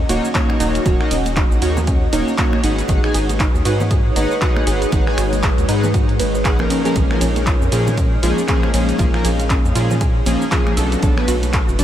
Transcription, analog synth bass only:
0, 0, Header, 1, 2, 480
1, 0, Start_track
1, 0, Key_signature, -6, "minor"
1, 0, Tempo, 508475
1, 808, Time_signature, 4, 2, 24, 8
1, 11176, End_track
2, 0, Start_track
2, 0, Title_t, "Analog synth bass"
2, 0, Program_c, 0, 38
2, 88, Note_on_c, 0, 27, 97
2, 185, Note_off_c, 0, 27, 0
2, 569, Note_on_c, 0, 27, 92
2, 746, Note_off_c, 0, 27, 0
2, 809, Note_on_c, 0, 27, 101
2, 905, Note_off_c, 0, 27, 0
2, 1049, Note_on_c, 0, 27, 84
2, 1359, Note_off_c, 0, 27, 0
2, 1429, Note_on_c, 0, 34, 84
2, 1497, Note_off_c, 0, 34, 0
2, 1529, Note_on_c, 0, 39, 106
2, 1959, Note_off_c, 0, 39, 0
2, 2009, Note_on_c, 0, 27, 96
2, 2105, Note_off_c, 0, 27, 0
2, 2488, Note_on_c, 0, 32, 88
2, 2666, Note_off_c, 0, 32, 0
2, 2729, Note_on_c, 0, 32, 104
2, 2825, Note_off_c, 0, 32, 0
2, 2969, Note_on_c, 0, 32, 83
2, 3279, Note_off_c, 0, 32, 0
2, 3350, Note_on_c, 0, 39, 89
2, 3417, Note_off_c, 0, 39, 0
2, 3449, Note_on_c, 0, 44, 109
2, 3879, Note_off_c, 0, 44, 0
2, 3928, Note_on_c, 0, 32, 100
2, 4025, Note_off_c, 0, 32, 0
2, 4408, Note_on_c, 0, 32, 90
2, 4586, Note_off_c, 0, 32, 0
2, 4649, Note_on_c, 0, 32, 96
2, 4745, Note_off_c, 0, 32, 0
2, 4888, Note_on_c, 0, 32, 86
2, 5198, Note_off_c, 0, 32, 0
2, 5269, Note_on_c, 0, 39, 84
2, 5337, Note_off_c, 0, 39, 0
2, 5368, Note_on_c, 0, 44, 107
2, 5848, Note_on_c, 0, 32, 104
2, 5862, Note_off_c, 0, 44, 0
2, 6279, Note_off_c, 0, 32, 0
2, 6569, Note_on_c, 0, 34, 99
2, 6665, Note_off_c, 0, 34, 0
2, 6808, Note_on_c, 0, 34, 83
2, 7119, Note_off_c, 0, 34, 0
2, 7189, Note_on_c, 0, 41, 88
2, 7257, Note_off_c, 0, 41, 0
2, 7288, Note_on_c, 0, 46, 104
2, 7719, Note_off_c, 0, 46, 0
2, 7769, Note_on_c, 0, 34, 93
2, 7865, Note_off_c, 0, 34, 0
2, 8249, Note_on_c, 0, 34, 84
2, 8426, Note_off_c, 0, 34, 0
2, 8489, Note_on_c, 0, 34, 99
2, 8585, Note_off_c, 0, 34, 0
2, 8729, Note_on_c, 0, 34, 83
2, 9039, Note_off_c, 0, 34, 0
2, 9109, Note_on_c, 0, 41, 88
2, 9177, Note_off_c, 0, 41, 0
2, 9208, Note_on_c, 0, 46, 110
2, 9639, Note_off_c, 0, 46, 0
2, 9688, Note_on_c, 0, 34, 99
2, 9785, Note_off_c, 0, 34, 0
2, 10168, Note_on_c, 0, 35, 91
2, 10346, Note_off_c, 0, 35, 0
2, 10408, Note_on_c, 0, 35, 98
2, 10505, Note_off_c, 0, 35, 0
2, 10648, Note_on_c, 0, 35, 88
2, 10959, Note_off_c, 0, 35, 0
2, 11029, Note_on_c, 0, 30, 89
2, 11097, Note_off_c, 0, 30, 0
2, 11128, Note_on_c, 0, 30, 107
2, 11176, Note_off_c, 0, 30, 0
2, 11176, End_track
0, 0, End_of_file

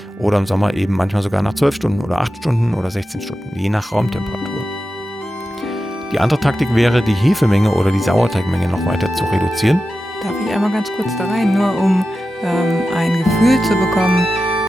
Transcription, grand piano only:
0, 0, Header, 1, 2, 480
1, 0, Start_track
1, 0, Key_signature, 1, "major"
1, 0, Tempo, 877193
1, 1258, Tempo, 851064
1, 2218, Tempo, 800000
1, 2219, Time_signature, 12, 3, 24, 8
1, 4138, Tempo, 778210
1, 5578, Tempo, 745342
1, 8887, End_track
2, 0, Start_track
2, 0, Title_t, "Grand piano"
2, 0, Program_c, 0, 0
2, 0, Control_c, 0, 64, 127
2, 0, Note_on_c, 0, 43, 35
2, 0, Note_on_c, 0, 59, 26
2, 0, Note_on_c, 0, 62, 26
2, 0, Note_on_c, 0, 67, 26
2, 271, Note_off_c, 0, 59, 0
2, 272, Note_off_c, 0, 62, 0
2, 273, Note_off_c, 0, 67, 0
2, 291, Note_on_c, 0, 59, 21
2, 292, Note_on_c, 0, 62, 23
2, 294, Note_on_c, 0, 67, 25
2, 754, Note_off_c, 0, 59, 0
2, 755, Note_off_c, 0, 62, 0
2, 756, Note_off_c, 0, 67, 0
2, 776, Note_on_c, 0, 38, 27
2, 1012, Note_off_c, 0, 38, 0
2, 1022, Note_on_c, 0, 59, 21
2, 1024, Note_on_c, 0, 62, 21
2, 1026, Note_on_c, 0, 67, 24
2, 1713, Note_off_c, 0, 59, 0
2, 1714, Note_off_c, 0, 62, 0
2, 1715, Note_off_c, 0, 67, 0
2, 1738, Note_on_c, 0, 59, 24
2, 1739, Note_on_c, 0, 62, 23
2, 1742, Note_on_c, 0, 67, 28
2, 2197, Note_off_c, 0, 59, 0
2, 2198, Note_off_c, 0, 62, 0
2, 2199, Note_off_c, 0, 67, 0
2, 2216, Note_off_c, 0, 43, 0
2, 2216, Note_on_c, 0, 43, 46
2, 2229, Control_c, 0, 64, 0
2, 2346, Control_c, 0, 64, 127
2, 2453, Note_off_c, 0, 43, 0
2, 2463, Note_on_c, 0, 59, 34
2, 2466, Note_on_c, 0, 62, 34
2, 2470, Note_on_c, 0, 67, 34
2, 3161, Note_off_c, 0, 59, 0
2, 3163, Note_off_c, 0, 62, 0
2, 3165, Note_off_c, 0, 67, 0
2, 3189, Note_on_c, 0, 59, 36
2, 3191, Note_on_c, 0, 62, 33
2, 3192, Note_on_c, 0, 67, 35
2, 3640, Note_off_c, 0, 59, 0
2, 3640, Note_off_c, 0, 62, 0
2, 3641, Note_off_c, 0, 67, 0
2, 3666, Note_on_c, 0, 38, 40
2, 3894, Note_off_c, 0, 38, 0
2, 3904, Note_on_c, 0, 59, 36
2, 3906, Note_on_c, 0, 62, 37
2, 3908, Note_on_c, 0, 67, 39
2, 4601, Note_off_c, 0, 59, 0
2, 4602, Note_off_c, 0, 62, 0
2, 4603, Note_off_c, 0, 67, 0
2, 4624, Note_on_c, 0, 59, 43
2, 4629, Note_on_c, 0, 62, 44
2, 4629, Note_on_c, 0, 67, 46
2, 5075, Note_off_c, 0, 59, 0
2, 5078, Note_off_c, 0, 62, 0
2, 5078, Note_off_c, 0, 67, 0
2, 5100, Note_on_c, 0, 40, 56
2, 5110, Control_c, 0, 64, 0
2, 5200, Control_c, 0, 64, 127
2, 5334, Note_off_c, 0, 40, 0
2, 5347, Note_on_c, 0, 64, 39
2, 5348, Note_on_c, 0, 59, 37
2, 5351, Note_on_c, 0, 67, 43
2, 6042, Note_off_c, 0, 59, 0
2, 6042, Note_off_c, 0, 64, 0
2, 6043, Note_off_c, 0, 67, 0
2, 6068, Note_on_c, 0, 64, 40
2, 6070, Note_on_c, 0, 59, 42
2, 6074, Note_on_c, 0, 67, 43
2, 6522, Note_off_c, 0, 64, 0
2, 6523, Note_off_c, 0, 59, 0
2, 6526, Note_off_c, 0, 67, 0
2, 6553, Note_on_c, 0, 47, 52
2, 6786, Note_off_c, 0, 47, 0
2, 6794, Note_on_c, 0, 59, 42
2, 6796, Note_on_c, 0, 64, 44
2, 6799, Note_on_c, 0, 67, 49
2, 7477, Note_off_c, 0, 59, 0
2, 7478, Note_off_c, 0, 64, 0
2, 7479, Note_off_c, 0, 67, 0
2, 7499, Note_on_c, 0, 59, 52
2, 7502, Note_on_c, 0, 64, 52
2, 7505, Note_on_c, 0, 67, 58
2, 7949, Note_off_c, 0, 59, 0
2, 7951, Note_off_c, 0, 64, 0
2, 7952, Note_off_c, 0, 67, 0
2, 7975, Note_on_c, 0, 33, 70
2, 7988, Control_c, 0, 64, 0
2, 8077, Control_c, 0, 64, 127
2, 8207, Note_off_c, 0, 33, 0
2, 8220, Note_on_c, 0, 57, 48
2, 8223, Note_on_c, 0, 64, 55
2, 8226, Note_on_c, 0, 67, 59
2, 8887, Note_off_c, 0, 57, 0
2, 8887, Note_off_c, 0, 64, 0
2, 8887, Note_off_c, 0, 67, 0
2, 8887, End_track
0, 0, End_of_file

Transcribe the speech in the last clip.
oder im Sommer eben manchmal sogar nach 12 Stunden oder 8 Stunden oder 16 Stunden, je nach Raumtemperatur. Die andere Taktik wäre, die Hefemenge oder die Sauerteigmenge noch weiter zu reduzieren. Darf ich einmal ganz kurz da rein, nur um ähm, ein Gefühl zu bekommen,